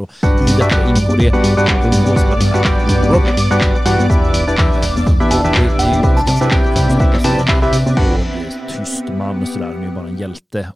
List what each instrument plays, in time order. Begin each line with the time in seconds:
0.23 fm bass G1, synth stab G3 D4 F#4 G4 B4 F#5, ambient pad B3, analog synth pad D5 D6, kick, tambourine, cabasa
0.37 ambient pad D5, tambourine, cabasa
0.47 fm bass G2, open hi-hat, tambourine, cabasa
0.61 fm bass G2, synth stab G3 D4 F#4 G4 B4 E5, tambourine, cabasa
0.71 fm bass G1, synth stab G3 D4 F#4 G4 B4 F#5, kick, clap, tambourine, cabasa
0.85 tambourine, cabasa
0.95 fm bass G2, open hi-hat, tambourine, cabasa
1.09 fm bass G2, tambourine, high conga, cabasa
1.19 fm bass G1, kick, tambourine, cabasa
1.33 synth stab G3 D4 F#4 G4 B4 F#5, tambourine, high conga, cabasa
1.44 fm bass G2, open hi-hat, tambourine, cabasa
1.57 fm bass G2, synth stab G3 D4 F#4 G4 B4 F#5, tambourine, cabasa
1.68 fm bass G1, kick, clap, tambourine, cabasa
1.81 tambourine, cabasa
1.92 fm bass G2, open hi-hat, tambourine, cabasa
2.05 fm bass G2, tambourine, high conga, cabasa
2.16 fm bass G1, synth stab G3 D4 F#4 G4 B4 F#5, kick, tambourine, cabasa
2.30 tambourine, cabasa
2.41 fm bass G2, open hi-hat, tambourine, cabasa
2.54 fm bass G2, synth stab G3 D4 F#4 G4 B4 F#5, tambourine, cabasa
2.64 fm bass G1, synth stab G3 D4 F#4 G4 B4 G5, kick, clap, tambourine, cabasa
2.79 tambourine, cabasa
2.89 fm bass G2, kick, open hi-hat, tambourine, cabasa
3.03 fm bass G2, tambourine, high conga, cabasa
3.13 fm bass G1, synth stab G3 D4 F#4 G4 B4 F#5, kick, tambourine, cabasa
3.26 clap, tambourine, high conga, cabasa
3.37 fm bass G2, open hi-hat, tambourine, cabasa
3.51 fm bass G2, synth stab G3 D4 F#4 G4 B4 F#5, tambourine, cabasa
3.61 fm bass G1, kick, clap, tambourine, cabasa
3.75 tambourine, cabasa
3.86 fm bass G2, synth stab E3 D4 F#4 G4 B4 F#5, open hi-hat, tambourine, cabasa
3.99 fm bass G2, tambourine, high conga, cabasa
4.10 fm bass E2, synth stab E3 D4 E4 G4 B4 E5, ambient pad D4, kick, tambourine, cabasa
4.24 tambourine, cabasa
4.34 fm bass E1, open hi-hat, tambourine, cabasa
4.48 fm bass E1, synth stab E3 D4 E4 G4 B4 D5, tambourine, cabasa
4.58 fm bass E2, synth stab E3 D4 E4 G4 B4 E5, kick, clap, tambourine, cabasa
4.72 ambient pad E5, tambourine, cabasa
4.82 fm bass E1, open hi-hat, tambourine, cabasa
4.96 fm bass E1, tambourine, high conga, cabasa
5.07 fm bass E2, kick, tambourine, cabasa
5.20 synth stab E3 D4 E4 G4 B4 E5, tambourine, high conga, cabasa
5.31 fm bass E1, synth bell A5, open hi-hat, tambourine, cabasa
5.44 fm bass E1, synth stab E3 D4 E4 G4 B4 E5, tambourine, cabasa
5.55 fm bass E2, kick, clap, tambourine, cabasa
5.68 tambourine, cabasa
5.79 fm bass E1, synth bell G5, open hi-hat, tambourine, cabasa
5.93 fm bass E1, tambourine, high conga, cabasa
6.03 fm bass C2, synth stab C3 C4 E4 G4 B4 E5, ambient pad C4, kick, tambourine, cabasa
6.17 synth bell A5, tambourine, cabasa
6.27 fm bass C3, synth bell A5, open hi-hat, tambourine, cabasa
6.41 synth stab C3 C4 E4 G4 B4 E5, fm bass C3, ambient pad B4, tambourine, cabasa
6.51 fm bass C2, synth stab C3 C4 E4 G4 B4 G5, kick, clap, tambourine, cabasa
6.66 tambourine, cabasa
6.76 fm bass C3, kick, open hi-hat, tambourine, cabasa
6.90 fm bass C3, tambourine, high conga, cabasa
6.99 fm bass C2, synth stab C3 C4 E4 G4 B4 E5, kick, tambourine, cabasa
7.13 clap, tambourine, high conga, cabasa
7.24 fm bass C3, synth stab C3 C4 E4 G4 B4 A5, open hi-hat, tambourine, cabasa
7.38 fm bass C3, tambourine, cabasa
7.48 fm bass C2, synth stab C3 C4 E4 G4 B4 E5, kick, clap, tambourine, cabasa
7.62 synth stab C3 C4 E4 G4 B4 E5, tambourine, cabasa
7.73 fm bass C3, open hi-hat, tambourine, cabasa
7.86 fm bass C3, tambourine, high conga, cabasa
7.97 fm bass G1, ambient pad B3, synth stab D4 F#4 G4 B4 F#5, kick, crash
8.05 ambient pad G4
8.13 ambient pad F#5